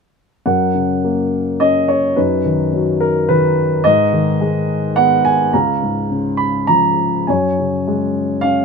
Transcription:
0.46 2.13 F#2 soft
0.46 1.58 A#4 soft
0.46 1.57 F#5 medium
0.75 1.86 C#3 soft
1.04 2.14 A#3 soft
1.60 2.16 C#4 soft
1.60 1.90 D#5 medium
1.88 2.15 C#5 medium
2.16 3.81 F#2 soft
2.16 2.97 D#4 soft
2.16 2.69 B4 medium
2.45 3.28 D#3 soft
2.73 3.82 F#3 soft
3.00 3.27 A#4 medium
3.29 3.83 D#3 soft
3.29 3.68 B4 medium
3.84 5.50 G#2 medium
3.84 4.93 B4 soft
3.84 5.00 D#5 medium
4.13 5.22 D#3 soft
4.41 5.51 G#3 soft
4.96 5.52 B3 soft
4.96 5.26 F#5 medium
5.25 5.54 G#5 medium
5.53 7.24 C#2 soft
5.53 6.37 F5 soft
5.53 6.07 A#5 medium
5.82 6.95 G#2 soft
6.11 7.24 C#3 soft
6.37 6.66 B5 medium
6.67 7.26 F3 soft
6.67 7.09 A#5 medium
7.27 8.64 F#2 soft
7.27 8.40 C#5 soft
7.27 8.39 G#5 medium
7.59 8.64 C#3 soft
7.88 8.64 G#3 soft
8.41 8.64 C#4 soft
8.41 8.64 F5 medium

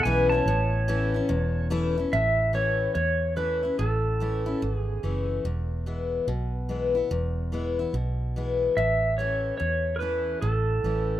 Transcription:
0.00 0.44 B2 loud
0.00 0.29 G#5 loud
0.05 0.41 B1 medium
0.05 0.31 E3 medium
0.05 0.31 G#3 medium
0.05 0.32 C#4 medium
0.05 0.31 E4 medium
0.05 0.31 B4 medium
0.29 0.47 E4 medium
0.29 1.67 C#5 medium
0.29 1.66 A5 loud
0.34 0.48 C#4 soft
0.46 1.21 A1 medium
0.46 1.27 A2 medium
0.88 1.14 E3 medium
0.88 1.14 A3 medium
0.88 1.14 C#4 medium
0.88 1.13 E4 medium
1.14 1.30 C#4 medium
1.14 1.29 E4 medium
1.29 2.04 E1 medium
1.29 2.09 E2 medium
1.70 1.96 E3 medium
1.70 1.97 A3 medium
1.70 1.97 C#4 medium
1.70 1.96 E4 medium
1.97 2.13 C#4 soft
1.97 2.12 E4 medium
2.13 2.87 A1 medium
2.13 2.93 A2 medium
2.13 2.56 E5 medium
2.53 2.94 E3 soft
2.53 2.94 A3 medium
2.53 2.95 C#4 soft
2.53 2.95 E4 soft
2.53 2.93 C#5 medium
2.95 3.76 E2 medium
2.95 3.70 E2 medium
2.95 3.34 C#5 medium
3.36 3.62 E3 soft
3.36 3.63 A3 medium
3.36 3.63 C#4 medium
3.36 3.62 E4 soft
3.36 3.76 B4 medium
3.63 3.79 C#4 soft
3.63 3.78 E4 soft
3.79 4.53 A1 medium
3.79 4.59 A2 medium
3.79 4.74 A4 medium
4.20 4.46 E3 soft
4.20 4.46 A3 medium
4.20 4.46 C#4 medium
4.20 4.45 E4 medium
4.46 4.62 C#4 soft
4.46 4.61 E4 medium
4.62 4.98 G#1 medium
4.62 5.42 E2 medium
4.74 5.26 G#4 medium
5.03 5.39 F#1 medium
5.03 5.43 E3 soft
5.03 5.44 A3 soft
5.03 5.44 C#4 medium
5.03 5.44 E4 medium
5.44 6.19 E1 medium
5.44 6.25 E2 medium
5.86 6.26 E3 soft
5.86 6.27 G#3 soft
5.86 6.27 B3 medium
5.86 6.27 E4 medium
6.27 7.02 B1 medium
6.27 7.08 B2 medium
6.69 6.95 E3 soft
6.69 6.95 G#3 soft
6.69 6.95 B3 soft
6.69 6.93 E4 soft
6.95 7.11 B3 soft
6.95 7.10 E4 medium
7.11 7.85 E1 medium
7.11 7.91 E2 medium
7.52 7.78 E3 soft
7.52 7.78 G#3 medium
7.52 7.78 B3 medium
7.52 7.78 E4 medium
7.79 7.95 B3 soft
7.79 7.94 E4 medium
7.93 8.68 B1 medium
7.93 8.74 B2 medium
8.36 8.76 E3 soft
8.36 8.76 G#3 soft
8.36 8.77 B3 medium
8.36 8.77 E4 medium
8.77 9.51 A1 medium
8.77 9.57 A2 medium
8.77 9.20 E5 medium
9.18 9.59 E3 soft
9.18 9.59 A3 soft
9.18 9.59 C#4 medium
9.18 9.59 E4 medium
9.18 9.56 C#5 medium
9.58 10.40 E2 medium
9.58 10.35 E2 medium
9.58 9.96 C#5 medium
9.96 9.99 A#4 medium
9.96 10.41 B4 medium
10.00 10.41 E3 soft
10.00 10.41 A3 soft
10.00 10.42 C#4 medium
10.00 10.42 E4 soft
10.41 10.80 A1 medium
10.41 11.20 A2 medium
10.41 11.20 A4 medium
10.84 11.19 A1 medium
10.84 11.20 E3 soft
10.84 11.20 A3 soft
10.84 11.20 C#4 medium
10.84 11.20 E4 medium

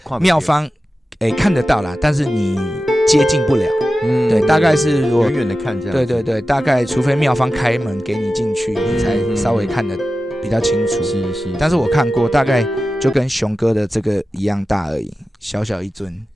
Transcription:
1.30 1.86 D2 medium
1.30 4.99 C4 soft
1.30 1.61 F4 soft
1.30 2.87 A4 soft
1.62 2.25 F4 soft
2.23 2.79 D2 medium
2.23 2.56 F4 medium
2.57 3.49 G4 medium
2.88 3.18 A4 medium
3.17 3.72 D2 medium
3.17 3.49 C5 medium
3.50 3.79 A4 medium
3.81 4.01 G#4 medium
4.01 5.04 A4 medium
4.09 4.65 D2 medium
4.42 4.71 G4 medium
4.73 5.03 G4 medium
5.02 5.58 D2 medium
5.02 6.89 F4 medium
5.34 5.64 C4 soft
5.65 6.58 C4 soft
5.96 6.52 D2 medium
6.59 6.88 C4 soft
6.89 7.44 D2 medium
6.89 7.50 C4 soft
6.89 7.19 F4 soft
6.89 8.12 A4 soft
7.20 8.71 F4 soft
7.51 8.71 C4 soft
7.81 8.37 D2 medium
8.13 8.71 A4 soft
8.75 9.30 G2 medium
8.75 9.37 G3 medium
8.75 9.06 F4 medium
8.75 9.99 A#4 medium
9.07 9.68 F4 soft
9.37 10.30 G3 medium
9.68 10.23 G2 medium
9.68 10.60 F4 medium
9.99 10.60 C5 soft
10.31 10.61 G3 soft
10.61 11.16 G2 medium
10.61 11.22 G3 medium
10.61 10.90 F4 soft
10.61 11.84 A#4 medium
10.92 11.53 F4 medium
11.23 12.15 G3 medium
11.54 12.09 G2 medium
11.54 12.42 F4 medium
11.85 12.42 A#4 soft
12.16 13.13 G3 medium
12.46 13.01 A2 medium
12.46 13.06 E4 medium
12.46 12.76 G4 medium
12.77 13.13 G4 medium
13.08 13.13 E4 soft

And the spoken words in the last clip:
庙方诶看得到啦，但是你接近不了。嗯对，大概是我远远的看这样，对对，对，大概除非庙方开门给你进去，你才稍微嗯。看得比较清楚。是是，但是我看过，大概就跟熊哥的这个一样大而已，小小一尊。